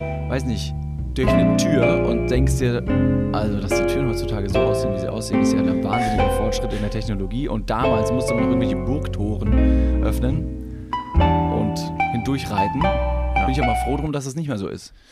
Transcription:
Already playing: upright bass D2, hollow-body jazz guitar G3 E4 B4 E5 G5
0.98 upright bass B1
1.23 upright bass A#1, hollow-body jazz guitar G#3 G#4 C5
1.28 hollow-body jazz guitar C4 E5
1.34 hollow-body jazz guitar D4
1.81 hollow-body jazz guitar F4 G#4 D5
2.34 upright bass C2
2.60 upright bass B1
2.86 upright bass F1, hollow-body jazz guitar G#3 C4 D4
3.71 hollow-body jazz guitar F4 G#4 D5
4.50 upright bass A1
4.54 hollow-body jazz guitar G4 C5 E5
5.33 hollow-body jazz guitar A3 C4 G4
5.93 hollow-body jazz guitar F#5
6.15 upright bass E1, hollow-body jazz guitar B4 C5
6.20 hollow-body jazz guitar G5
7.81 upright bass F#1, hollow-body jazz guitar A4 C5 E5
8.28 hollow-body jazz guitar C#5
8.38 hollow-body jazz guitar F#3 C4
9.46 upright bass B1, hollow-body jazz guitar A3
9.52 hollow-body jazz guitar C4
9.57 hollow-body jazz guitar D#4
10.31 upright bass B2
10.93 hollow-body jazz guitar B5
11.14 upright bass E2, hollow-body jazz guitar E3 G3
11.20 hollow-body jazz guitar D4 D5 F#5 A5
12.00 hollow-body jazz guitar G5
12.58 hollow-body jazz guitar A5
12.80 upright bass B1, hollow-body jazz guitar B5
12.84 hollow-body jazz guitar D5 G5
13.36 hollow-body jazz guitar G5
13.62 hollow-body jazz guitar E5 F#5

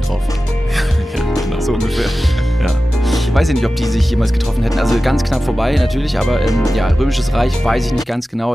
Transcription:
Already playing: detuned saw bass F1, string section D#3 G#3 F4, clean electric guitar C5
0.03 closed hi-hat
0.29 snare
0.47 clean electric guitar A#4, closed hi-hat
0.91 kick, closed hi-hat
1.15 detuned saw bass D#1, felt piano G#3 C4 D#4 F4, clean electric guitar G#4, closed hi-hat
1.35 snare, closed hi-hat
1.80 detuned saw bass F1, clean electric guitar A#4, closed hi-hat
2.06 snare
2.23 detuned saw bass A#1, string section C3 A#3 D4, clean electric guitar C5, kick, closed hi-hat
2.68 detuned saw bass A#1, closed hi-hat
2.92 felt piano A#3 C4 D4 F4, clean electric guitar G#4, closed hi-hat
3.12 snare, closed hi-hat
3.37 kick
3.55 clean electric guitar A#4, closed hi-hat
3.82 snare
4.00 kick, closed hi-hat
4.25 closed hi-hat
4.44 detuned saw bass F1, closed hi-hat
4.67 felt piano A#3 C4 D4 F4, snare
4.89 snare, closed hi-hat
5.33 closed hi-hat
5.77 detuned saw bass F1, string section D#3 G#3 F4, clean electric guitar D#5, kick, closed hi-hat
6.20 detuned saw bass F1, clean electric guitar C5, closed hi-hat
6.44 felt piano G#3 C4 D#4 F4, snare
6.65 snare, closed hi-hat
6.90 kick
7.53 clean electric guitar A#4, closed hi-hat
7.98 snare, closed hi-hat

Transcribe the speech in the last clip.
drauf. Ja, genau. So ungefähr. Ja. Ich weiß ja nicht, ob die sich jemals getroffen hätten. Also ganz knapp vorbei natürlich, aber ähm, ja, Römisches Reich weiß ich nicht ganz genau.